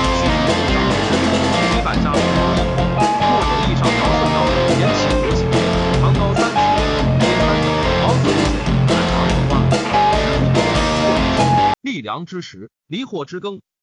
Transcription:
<<
  \new Staff \with { instrumentName = "Electric slide guitar" } { \time 4/4 \key f \mixolydian \tempo 4 = 143 r1 | r4 <c'' ees''>8 <c'' ees''>8 <c'' f''>8 <c'' f''>8 <ees'' aes''>8 <ees'' aes''>8 | a''8 r8 \tuplet 3/2 { r4 f''8 ees''8 c''8 c''8 f''8 ees''8 c''8 } | \tuplet 3/2 { c''8 a'4~ } a'4. r8 f''8 aes''8 |
ees''4. ees''4 r4. | r2. f''8 aes''8 | ees''4. ees''4 r8 aes''4 | }
  \new Staff \with { instrumentName = "Distorted electric guitar" } { \clef bass \time 4/4 \key f \mixolydian <f c' f'>8 <ees bes ees'>8 <f c' f'>8 <c g c'>8 <g, d g>8 <f, c f>4 <bes, f bes>8 | r8 <f, c>8 <f, c f>4 <f, c>8 <f, c>8 r8 <g, d g>8 | <d a d'>8 <f, c>8 <bes, f bes>8 <ees bes ees'>4 <f, c f>8 <f, c>8 <g, d g>8 | r8 <f, c>8 <f, c f>4 <f, c>8 <f, c>8 r8 <g, d g>8 |
<d a d'>8 <f, c>8 <bes, f bes>8 <ees bes ees'>4 <f, c f>8 <f, c>8 <g, d g>8 | r8 <f, c>8 <f, c f>4 <f, c>8 <f, c>8 r8 <g, d g>8 | <d a d'>8 <f, c>8 <bes, f bes>8 <ees bes ees'>4 <f, c f>8 <f, c>8 <g, d g>8 | }
  \new Staff \with { instrumentName = "Fingered electric bass" } { \clef bass \time 4/4 \key f \mixolydian f,8 ees,8 f,8 c,8 g,,8 f,,4 bes,,8 | r8 f,,8 f,,4 f,,8 f,,8 r8 g,,8 | d,8 f,,8 bes,,8 ees,4 f,,8 f,,8 g,,8 | r8 f,,8 f,,4 f,,8 f,,8 r8 g,,8 |
d,8 f,,8 bes,,8 ees,4 f,,8 f,,8 g,,8 | r8 f,,8 f,,4 f,,8 f,,8 r8 g,,8 | d,8 f,,8 bes,,8 ees,4 f,,8 f,,8 g,,8 | }
  \new DrumStaff \with { instrumentName = "Drums" } \drummode { \time 4/4 <cymc bd>8 <bd sn>8 <cymc sn>8 bd8 sn16 sn16 sn16 sn16 sn16 sn16 sn16 sn16 | <cymc bd>8 bd8 <cymc sn>16 sn16 <bd sn>8 <cymc bd>8 bd8 <cymc sn>4 | <cymc bd>8 bd8 <cymc sn>16 sn16 bd8 cymc8 bd8 <cymc sn>4 | <cymc bd>8 bd8 <cymc sn>16 sn16 <bd sn>8 <cymc bd>8 bd8 <cymc sn>4 |
<cymc bd>8 bd8 <cymc sn>8 bd8 cymc8 bd8 sn8 sn16 sn16 | <cymc bd>8 bd8 <cymc sn>16 sn16 <bd sn>8 <cymc bd>8 bd8 <cymc sn>4 | <cymc bd>8 bd8 <cymc sn>16 sn16 <cymc bd>8 cymc8 bd8 <cymc sn>4 | }
>>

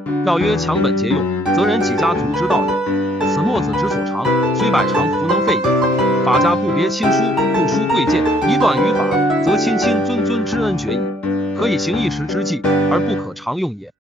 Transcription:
<<
  \new Staff \with { instrumentName = "Upright piano" } { \time 2/4 \key g \major \tempo 4 = 86 <b' g'' b''>4. r8 | <g' g''>16 <fis' fis''>16 <g' g''>16 <a' a''>8 <b' b''>16 <a' a''>16 <b' b''>16~ | <b' b''>8 <a' a''>8. <b' b''>16 <g' g''>8 | <b' b''>16 <a' a''>16 <b' b''>16 <c'' c'''>16 <a' a''>16 <b' b''>16 <c'' c'''>16 <c'' c'''>16 |
<d'' d'''>16 <c'' c'''>16 <b' b''>8 <c'' g'' c'''>4 | <g' e'' g''>8 <ais' ais''>16 <a' a''>8 <ais' ais''>8 <a' a''>16 | <g' g''>16 <c'' c'''>16 <b' b''>16 <g' g''>16 <fis' fis''>16 <e' e''>16 <g' g''>16 <fis' fis''>16 | <g' d'' g''>2~ |
<g' d'' g''>4 r4 | <g, d b d' g' b'>8 r4. | }
  \new Staff \with { instrumentName = "Upright piano" } { \clef bass \time 2/4 \key g \major <d fis'>8 <e, e>8 <g, g>8 <fis, fis>8 | <g, b>8 <g d'>8 d,8 <g d'>8 | <g, b>8 <g d'>8 d,8 <g d'>8 | <c e'>8 <g e'>8 g,8 <g e'>8 |
<c e'>8 <g e'>8 g,8 <g e'>8 | <cis e'>8 <g ais e'>8 cis8 <ees, ees>8 | d8 <g b d'>8 d8 <a d'>8 | <g, b>8 <g b d'>8 d,8 <g b d'>8 |
<g, b>8 <g b d'>8 d,8 <g b d'>8 | r2 | }
>>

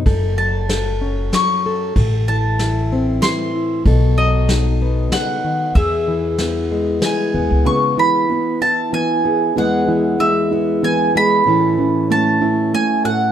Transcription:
<<
  \new Staff \with { instrumentName = "Mandolin" } { \time 3/4 \key e \major \tempo 4 = 95 r8 a''4. cis'''4 | r8 a''4. c'''4 | r8 dis''4. fis''4 | e''2 gis''4 |
cis'''8 b''4 a''8 gis''4 | fis''4 e''4 gis''8 b''8~ | b''4 a''4 gis''8 fis''8 | }
  \new Staff \with { instrumentName = "Felt piano" } { \time 3/4 \key e \major r2. | r2. | r2. | r2. |
b8 e'8 b8 e'8 b8 gis'8 | b8 e'8 b8 e'8 b8 gis'8 | e8 cis'8 a8 cis'8 a8 a'8 | }
  \new Staff \with { instrumentName = "Steel-string acoustic guitar" } { \clef bass \time 3/4 \key e \major << { a'4 a'8 cis'4 a'8 | a'4 e'8 c'4 e'8 | a'4 dis'8 b4. | gis'4 b8 gis4 b8~ |
b4 b8 e'4 b8 | <e gis b gis'>4 gis8 b4 gis8 | <e cis' e' a'>4 cis'8 e'4. | } \\ { fis,8 fis4. fis4 | a,8 e4. e4 | b,8 fis4. cis8 dis8 | e,8 e4. e4 |
cis8 e4. e4 | e,8 e4. e4 | a,8 e2 a,8 | } >> }
  \new Staff \with { instrumentName = "Upright bass" } { \clef bass \time 3/4 \key e \major fis,,2 r4 | a,,2 r4 | b,,2 r4 | e,2 r8 dis,16 cis,16 |
r2. | r2. | r2. | }
  \new DrumStaff \with { instrumentName = "Drums" } \drummode { \time 3/4 <bd cymr>4 <cymr sn>4 <cymr sn>4 | <bd cymr>4 <cymr sn>4 <cymr sn>4 | <bd cymr>4 <cymr sn>4 <cymr sn>4 | <bd cymr>4 <cymr sn>4 <cymr sn>4 |
r4 r4 r4 | r4 r4 r4 | r4 r4 r4 | }
>>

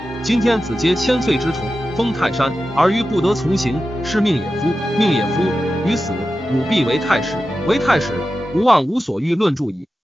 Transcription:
<<
  \new Staff \with { instrumentName = "Violin section" } { \time 4/4 \key f \dorian \tempo 4 = 56 aes''8 g''4. f''4 r4 | aes''4. f''8 e''4 d''4 | }
  \new Staff \with { instrumentName = "Violin section" } { \time 4/4 \key f \dorian aes'2 bes'8 aes'8 g'8 f'8 | aes'4 bes'8 aes'8 a'4 b'4 | }
  \new Staff \with { instrumentName = "Viola section" } { \clef bass \time 4/4 \key f \dorian << { f'1 | d'2 d'8 d'8 f'4 | } \\ { c16 f16 aes16 f16 c16 f16 aes16 f16 c16 f16 aes16 f16 c16 f16 aes16 f16 | aes2 c'4 b4 | } >> }
  \new Staff \with { instrumentName = "Cello section" } { \clef bass \time 4/4 \key f \dorian c1 | f,2 fis,4 g,4 | }
  \new Staff \with { instrumentName = "Double bass section" } { \clef bass \time 4/4 \key f \dorian c,1 | f,,2 fis,,4 g,,4 | }
>>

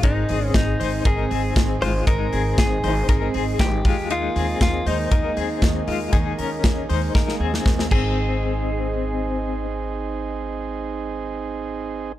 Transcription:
<<
  \new Staff \with { instrumentName = "Clean electric guitar" } { \time 4/4 \key aes \major \tempo 4 = 118 ees'4 ees'4 aes'4 r8 c''8 | bes'4 aes'2 g'4 | f'4 f'8 ees'2~ ees'8~ | ees'2. r8 aes'8~ |
aes'1~ | aes'1 | }
  \new Staff \with { instrumentName = "Clean electric guitar" } { \time 4/4 \key aes \major <aes ees'>8 <c' aes'>4 <ees' c''>8 <ees' bes'>8 <c' aes'>4 <aes f'>8 | <aes ees'>8 <c' aes'>4 <ees' c''>8 <ees' bes'>8 <c' aes'>4 <aes f'>8 | <aes ees'>8 <c' aes'>4 <ees' c''>8 <ees' bes'>8 <c' aes'>4 <aes f'>8 | <ees' aes'>8 <des' bes'>4 <ees' c''>8 <ees' bes'>8 <c' aes'>4 c'8~ |
c'2. r4 | r1 | }
  \new Staff \with { instrumentName = "Transistor combo organ" } { \time 4/4 \key aes \major <c' ees' aes'>1~ | <c' ees' aes'>2.~ <c' ees' aes'>8 <bes ees' aes'>8~ | <bes ees' aes'>1~ | <bes ees' aes'>2.~ <bes ees' aes'>8 <c' ees' aes'>8~ |
<c' ees' aes'>1~ | <c' ees' aes'>1 | }
  \new Staff \with { instrumentName = "Steel-string acoustic guitar" } { \clef bass \time 4/4 \key aes \major <ees aes c' ees'>8 <ees aes c' ees'>4 <ees aes c' ees'>8. <aes, ees aes c' ees'>8. <ees aes c' ees'>4 | <ees aes c' ees'>8 <ees aes c' ees'>4 <ees aes c' ees'>8. <aes, ees aes c' ees'>8. <ees aes c' ees'>8 <ees aes bes ees'>8~ | <ees aes bes ees'>8 <ees aes bes ees'>4 <ees aes bes ees'>8. <ees aes bes ees'>8. <ees aes bes ees'>4 | <ees aes bes ees'>8 <ees aes bes ees'>4 <ees aes bes ees'>8. <ees aes bes ees'>8. <ees aes bes ees'>8 <aes, ees aes c' ees'>8~ |
<aes, ees aes c' ees'>1~ | <aes, ees aes c' ees'>1 | }
  \new Staff \with { instrumentName = "Upright bass" } { \clef bass \time 4/4 \key aes \major aes,,8 aes,,8 aes,,8 aes,,8 aes,,8 aes,,8 aes,,8 aes,,8 | aes,,8 aes,,8 aes,,8 aes,,8 aes,,8 aes,,8 aes,,8 ees,8~ | ees,8 ees,8 ees,8 ees,8 ees,8 ees,8 ees,8 ees,8 | ees,8 ees,8 ees,8 ees,8 ees,8 ees,8 ees,8 aes,,8~ |
aes,,1~ | aes,,1 | }
  \new DrumStaff \with { instrumentName = "Drums" } \drummode { \time 4/4 <hhp bd cymr>8 hho8 <hhp bd cymr sn>8 hho8 <hhp bd cymr>8 hho8 <hhp bd cymr sn>8 hho8 | <hhp bd cymr>8 hho8 <hhp bd cymr sn>8 hho8 <hhp bd cymr>8 hho8 <hhp bd cymr sn>8 <hho bd>8 | <hhp cymr>8 hho8 <hhp bd cymr sn>8 hho8 <hhp bd cymr>8 hho8 <hhp bd cymr sn>8 hho8 | <hhp bd cymr>8 hho8 <hhp bd cymr sn>8 hho8 <bd sn>16 sn8 sn16 <bd sn>16 sn16 <cymc bd>8 |
r4 r4 r4 r4 | r4 r4 r4 r4 | }
>>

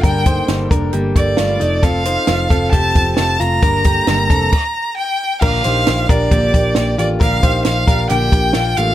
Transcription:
<<
  \new Staff \with { instrumentName = "Violin" } { \time 4/4 \key bes \major \tempo 4 = 134 g''4 r4. d''4. | f''2 a''4 a''8 bes''8~ | bes''2. g''4 | f''4. d''2 d''8 |
f''4 f''4 g''4. f''8 | }
  \new Staff \with { instrumentName = "Clean electric guitar" } { \time 4/4 \key bes \major <d' bes'>8 <ees' c''>4 <d' bes'>8 <bes g'>4 <a f'>8 <a ees'>8 | <c' a'>8 <ees' c''>4 <c' a'>8 <c' g'>4. <a f'>8 | <d' bes'>8 <bes g'>4 <c' a'>8 r2 | <d' bes'>8 <ees' c''>4 <d' bes'>8 <bes g'>4. <a f'>8 |
<d' bes'>8 <ees' c''>4 <d' bes'>8 <bes g'>4 <bes f'>8 <a f'>8 | }
  \new Staff \with { instrumentName = "Steel-string acoustic guitar" } { \time 4/4 \key bes \major <g, d g bes d' a'>8 <g bes d' a'>8 <g, d g bes d' a'>8 <g bes d' a'>8 <g bes d' a'>8 <g bes d' a'>8 <g, d g bes d' a'>8 <c' f' a'>8 | <f a c' f' a'>8 <c' f' a'>8 <f a c' f' a'>8 <c' f' a'>8 <a c' f' a'>8 <c' f' a'>8 <f a c' f' a'>8 <c' f' a'>8 | <g, d g bes d' a'>8 <g bes d' a'>8 <g, d g bes d' a'>8 <g bes d' a'>8 r2 | <bes, d f bes d' g'>8 <f bes d' g'>8 <f bes d' g'>8 <f bes d' g'>8 <bes, d f bes d' g'>8 <f bes d' g'>8 <f bes d' g'>8 <f bes d' g'>8 |
<bes, d f bes d' g'>8 <f bes d' g'>8 <f bes d' g'>8 <f bes d' g'>8 <bes, d f bes d' g'>8 <f bes d' g'>8 <f bes d' g'>8 <f bes d' g'>8 | }
  \new Staff \with { instrumentName = "Picked electric bass" } { \clef bass \time 4/4 \key bes \major g,,4 g,,8 f,,8 g,,8 g,,8 g,,8 f,,8~ | f,,4 f,,8 f,,8 f,,8 f,,8 f,,8 f,,8 | g,,4 g,,8 f,,8 r2 | bes,,8 bes,,8 bes,,8 bes,,8 bes,,8 bes,,8 bes,,8 a,,8 |
bes,,8 bes,,8 bes,,8 bes,,8 bes,,8 bes,,8 bes,,8 a,,8 | }
  \new DrumStaff \with { instrumentName = "Drums" } \drummode { \time 4/4 <hh bd>8 <hh bd>8 <hh sn>8 <hh bd>8 hh8 <hh bd>8 <hh sn>8 hh8 | <hh bd>8 hh8 <hh sn>8 <hh bd>8 <hh bd>8 <hh bd>8 <hh sn>8 hh8 | <hh bd>8 <hh bd>8 <hh sn>8 <hh bd>8 <cymc bd>4 r4 | <cymc bd>8 hh8 <hh sn>8 <hh bd>8 <hh bd>8 <hh bd>8 <hh sn>8 hh8 |
<hh bd>8 <hh bd>8 <hh sn>8 <hh bd>8 hh8 <hh bd>8 <hh sn>8 hh8 | }
>>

